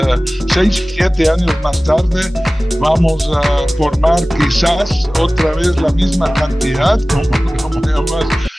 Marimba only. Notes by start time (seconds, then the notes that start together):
0.15 F#4
0.40 E4
0.64 C#5
0.76 F#4
1.00 F#5
1.25 C#5
1.49 C#5
1.62 C#5
1.86 F#4
2.11 C#5
2.35 E5
2.59 A4
2.71 F#4
2.95 F#4
3.20 E5
3.44 F#4
3.57 B4
3.82 C#5
4.06 F#4
4.30 E4
4.55 C#5
4.66 F#4
4.91 F#5
5.15 C#5
5.28 F#4
5.39 C#5
5.52 C#5
6.01 C#5
6.26 E5
6.50 A4
6.61 F#4
6.86 F#4
7.10 A4
7.34 E4
7.48 F#5
7.72 E4
7.96 F#4
8.21 E4
8.45 C#5